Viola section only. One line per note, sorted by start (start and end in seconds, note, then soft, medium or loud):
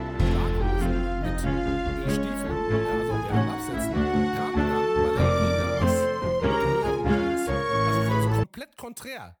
0.00 0.19 G3 soft
0.00 0.18 C4 soft
0.19 0.39 A3 medium
0.19 0.39 C4 medium
0.40 0.48 F3 medium
0.40 0.48 A3 medium
0.60 0.68 C3 medium
0.60 0.68 F3 medium
0.81 1.01 A3 medium
0.81 1.01 C4 medium
1.24 1.32 C3 medium
1.24 1.32 F3 medium
1.42 1.63 G#3 medium
1.42 1.63 C#4 medium
1.65 1.73 F3 medium
1.65 1.73 G#3 medium
1.85 1.93 C#3 medium
1.85 1.93 F3 soft
2.07 2.27 G#3 medium
2.07 2.26 C#4 medium
2.50 2.58 C#3 medium
2.50 2.58 F3 medium
2.71 2.90 A3 medium
2.71 2.90 C#4 medium
2.91 2.99 E3 medium
2.91 2.99 A3 medium
3.12 3.21 C#3 medium
3.12 3.20 E3 medium
3.33 3.52 A3 medium
3.33 3.52 C#4 medium
3.74 3.82 C#3 medium
3.74 3.83 E3 medium
3.94 4.13 A3 medium
3.94 4.13 D4 medium
4.15 4.23 F#3 medium
4.15 4.23 A3 medium
4.35 4.43 D3 medium
4.35 4.43 F#3 medium
4.54 4.74 A3 loud
4.54 4.75 D4 loud
4.97 5.05 D3 medium
4.97 5.05 F#3 medium
5.18 5.38 A3 loud
5.18 5.38 C4 loud
5.40 5.48 F3 medium
5.40 5.48 A3 medium
5.60 5.69 C3 medium
5.60 5.68 F3 medium
5.81 6.00 A3 loud
5.81 6.01 C4 loud
6.22 6.30 C3 medium
6.22 6.30 F3 medium
6.42 6.62 G#3 loud
6.42 6.62 C#4 loud
6.65 6.73 F3 medium
6.65 6.73 G#3 medium
6.85 6.93 C#3 medium
6.85 6.94 F3 medium
7.06 7.25 G#3 loud
7.06 7.25 C#4 loud
7.49 7.57 C#3 medium
7.49 7.57 F3 medium
7.70 8.28 E3 loud
7.70 8.28 C#4 medium
8.30 8.44 A3 medium
8.30 8.44 C#4 loud